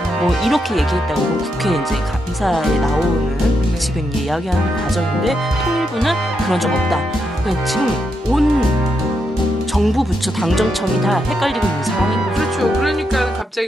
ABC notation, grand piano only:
X:1
M:4/4
L:1/8
Q:"Swing" 1/4=161
K:Cm
V:1 name="Grand piano"
z6 [E,G,B,CG] z | z6 [E,G,B,CG] z | [E,G,B,CG] z [E,G,B,CB] z4 z | [F,A,CEg]3 [F,A,CEB] z4 |
z3 [F,A,CEg]3 z2 | z6 [E,G,B,CG] z | [E,G,B,CG]2 [E,G,B,CG] z4 z | [E,_G,A,C_G] z [E,G,A,CG] z4 z |
[F,A,=B,DG] z2 [F,A,B,DG] z4 |]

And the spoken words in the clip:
뭐 이렇게 얘기했다고 이건 국회 이제 감사에 나오는 네. 지금 이야기하는 과정인데 통일부는 그런 적 없다. 그러니까 지금 온 정부 부처 당정청이 다 헷갈리고 있는 상황인 거죠. 그렇죠. 그러니까 갑자기